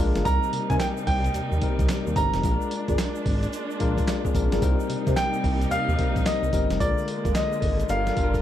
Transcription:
Already playing: A#1 G#3 A#3 D4
0.00 G#3 D4 F4 A#4
0.15 G1 F4 G#4 A#4 D5, snare, closed hi-hat, shaker
0.25 C2 C3 G3 C4 D#4 A#4 A#5, kick, closed hi-hat, tambourine, shaker
0.43 shaker
0.53 C3, closed hi-hat, tambourine
0.70 C3 D#4 G4 A#4 C5 G#5, kick, closed hi-hat, shaker
0.80 G5, snare, clap, closed hi-hat, tambourine, shaker
0.97 shaker
1.07 C2 G5, kick, open hi-hat, tambourine
1.24 closed hi-hat, shaker
1.34 D#2, closed hi-hat, shaker
1.52 D#2, shaker
1.62 G3 C4 D#4 A#4, kick, closed hi-hat, tambourine
1.79 C2, kick, closed hi-hat, shaker
1.89 snare, clap, closed hi-hat, tambourine, shaker
2.07 D#2, shaker
2.16 G1 G3 C4 D#4 A#4 A#5, kick, closed hi-hat, tambourine, shaker
2.34 F1, snare, closed hi-hat, shaker
2.43 A#1 G#3 D4 F4 G#4, kick, closed hi-hat, tambourine, shaker
2.52 A#4
2.61 shaker
2.71 closed hi-hat, tambourine
2.88 G1 F4 G#4 A#4 D5, kick, closed hi-hat, shaker
2.98 snare, clap, closed hi-hat, tambourine, shaker
3.15 shaker
3.26 G#1, kick, open hi-hat, tambourine
3.43 closed hi-hat, shaker
3.53 closed hi-hat, shaker
3.70 shaker
3.80 A#1 G#3 D4 F4 A#4, kick, closed hi-hat, tambourine
3.98 kick, closed hi-hat, shaker
4.08 snare, clap, closed hi-hat, tambourine, shaker
4.25 C4 G#4, kick, shaker
4.35 A#1 D4 A#4, kick, closed hi-hat, tambourine, shaker
4.52 G1 F4 G#4 A#4 D5, snare, closed hi-hat, shaker
4.62 C2 C3 G3 A#3 C4 D#4 A#4, kick, closed hi-hat, tambourine, shaker
4.80 shaker
4.89 C3, closed hi-hat, tambourine
5.07 C3 D#4 G4 A#4 C5, kick, closed hi-hat, shaker
5.16 G5, snare, clap, closed hi-hat, tambourine, shaker
5.34 shaker
5.44 C2, kick, open hi-hat, tambourine
5.61 closed hi-hat, shaker
5.71 D#2 F5, closed hi-hat, shaker
5.88 D#2, shaker
5.98 G3 C4 D#4 A#4, kick, closed hi-hat, tambourine
6.16 A#1, kick, closed hi-hat, shaker
6.26 D#5, snare, clap, closed hi-hat, tambourine, shaker
6.43 C2, shaker
6.53 G1 G3 C4 D#4 A#4, kick, closed hi-hat, tambourine, shaker
6.70 F1, snare, closed hi-hat, shaker
6.80 A#1 D3 G#3 A#3 F4 A#4 D5, kick, closed hi-hat, tambourine, shaker
6.98 shaker
7.08 closed hi-hat, tambourine
7.24 G1 F4 G#4 A#4 D5, kick, closed hi-hat, shaker
7.35 D#5, snare, clap, closed hi-hat, tambourine, shaker
7.52 shaker
7.62 G#1, kick, open hi-hat, tambourine
7.80 closed hi-hat, shaker
7.89 G1 G3 D4 F4 A#4 F5, closed hi-hat, shaker
8.07 snare, shaker
8.16 G1 G3 D4 F4 A4, kick, closed hi-hat, tambourine
8.24 A#4
8.34 kick, closed hi-hat, shaker

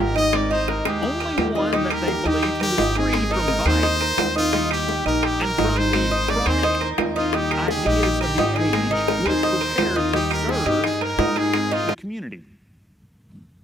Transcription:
Already playing: G#1 G3 A#3 G4
0.00 D#4 G4 A#4
0.14 G3 A#3 D#4 G4 D#5, high timbale
0.32 G#3 C4 D#4 A#4 D5, high bongo, high timbale, claves
0.51 D#4 C5, high bongo
0.68 A#4, high bongo, high timbale, low timbale
0.85 D#2 G#3 G4, high bongo, high timbale, claves
1.03 muted nylon-string guitar stroke, low bongo
1.20 A#4, high timbale
1.37 D#2 G#3 C4 D#4 A#4, low bongo, high timbale, low timbale, claves
1.55 C4 D#4 F4 A#4 D#5, low bongo
1.73 D#3 G3 A#3 D#4 G4, high bongo, high timbale
1.90 G4 A#4, high timbale, claves
2.08 G3 A#3 D#4 G4, high bongo, low timbale
2.25 D#2 G3 A#3 D#4 G4 D#5, high timbale
2.43 high bongo, high timbale, claves
2.60 G4 A#4, muted nylon-string guitar stroke, high timbale
2.78 G#1 G3 A#3 D#4 G4, high bongo, low bongo, low timbale
2.95 G3 A#3 D#4 G4 G#4, high timbale
3.12 G#3 C4 D#4 A#4, high bongo, high timbale, claves
3.31 D#4 A#4, high bongo
3.48 G#3 C4 D#4 A#4, high bongo, high timbale, low timbale
3.65 D#2 C4 D#4 G#4 A#4 C5, high timbale, claves
3.83 D#4, high bongo
4.00 A#4, muted nylon-string guitar stroke, high bongo, high timbale
4.18 D#2 G#3 C4 D#4 A#4, high bongo, low bongo, high timbale, low timbale, claves
4.35 C4 D#4 F4 A#4, high bongo
4.52 D#3 G3 A#3 D#4 G4, high bongo, high timbale
4.71 G4, high timbale, claves
4.88 G3 A#3 D#4 G4, high bongo, low timbale
5.05 A#1 G3 A#3 D#4 G4 A#4 D#5, high timbale
5.23 G4, high bongo, high timbale, claves
5.40 A#4, muted nylon-string guitar stroke, high timbale
5.58 G#1 G3 A#3 D#4 G4, high bongo, low bongo, low timbale
5.75 G3 A#3 D#4 G4 G#4 C5, high timbale
5.93 G#3 C4 D#4 A#4, high bongo, high timbale, claves
6.11 D#4, high bongo
6.28 G#3 C4 D#4 A#4 D5, high bongo, high timbale, low timbale
6.46 D#2 C4 D#4 G#4 A#4 C5, high timbale, claves
6.63 D#4, high bongo
6.81 A#4, muted nylon-string guitar stroke, high bongo, high timbale
6.98 D#2 G#3 C4 D#4 A#4, high bongo, low bongo, high timbale, low timbale, claves
7.16 C4 D#4 F4 A#4, high bongo
7.33 D#3 G3 A#3 D#4 G4, high bongo, high timbale
7.51 G4 A#4, high timbale, claves
7.68 G3 A#3 D#4 G4 G#4, high bongo, low timbale
7.86 A#1 G3 A#3 D#4 G4 D#5, high timbale
8.03 high bongo, high timbale, claves
8.21 G4 A#4, muted nylon-string guitar stroke, high timbale
8.38 G#1 G3 A#3 D#4 G4, high bongo, low bongo, low timbale
8.56 G3 A#3 D#4 G4 G#4, high timbale
8.73 G#3 C4 D#4 A#4, high bongo, high timbale, claves
8.91 D#4 A#4, high bongo
9.08 G#3 C4 D#4 A#4, high bongo, high timbale, low timbale
9.26 D#2 C4 D#4 G#4 A#4 C5, high timbale, claves
9.43 D#4, high bongo
9.61 A#4, muted nylon-string guitar stroke, high bongo, high timbale
9.78 D#2 G#3 C4 D#4 A#4, high bongo, low bongo, high timbale, low timbale, claves
9.95 C4 D#4 F4 A#4, high bongo
10.13 D#3 G3 A#3 D#4 G4, high bongo, high timbale
10.31 G4 A#4, high timbale, claves
10.48 G3 A#3 D#4 G4 G#4, high bongo, low timbale
10.66 G2 G3 A#3 D#4 G4 D#5, high timbale
10.84 G#4, high bongo, high timbale, claves
11.01 A#4, muted nylon-string guitar stroke, high timbale
11.18 G#2 G3 A#3 D#4 G4, high bongo, low bongo, low timbale
11.36 G3 A#3 D#4 G4 G#4, high timbale
11.53 G#3 C4 D#4 A#4, high bongo, high timbale, claves
11.71 D#4 F4, high bongo
11.88 G#3 C4 D#4 A#4, high bongo, high timbale, low timbale

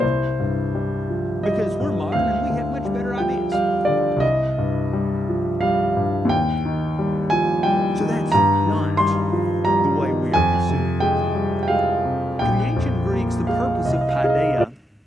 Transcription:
0.00 C2 C5
0.40 G2
0.75 G3
1.10 F3
1.43 G3 D#5
1.80 G2
2.12 D2 F5
2.50 D3
2.85 G3
3.18 F3 G5
3.52 G3 F5
3.85 D3 D5
4.16 C2 D#5
4.58 G2
4.93 G3
5.29 F3
5.61 G3 F5
5.97 G2
6.25 D#2
6.29 G5
6.65 D#3
6.99 G3
7.30 F3 G#5
7.63 G3 G5
8.00 D#3
8.32 G2 A#5
8.67 D#3
8.97 G3 C6
9.32 F3
9.65 G3 A#5
10.02 D#3
10.34 F2 G#5
10.69 C3
11.00 G#3 G5
11.35 G3
11.63 G5
11.68 G#3 F5
12.05 C3
12.39 A#1 G5
12.76 F2
13.13 A#3
13.47 G#3 F5
13.85 C2 D#5
13.93 F5
14.01 D#5
14.09 F5
14.17 D#5
14.24 D#4 G#4 F5
14.30 D#5
14.58 A#1 F3 F4 A#4 D5

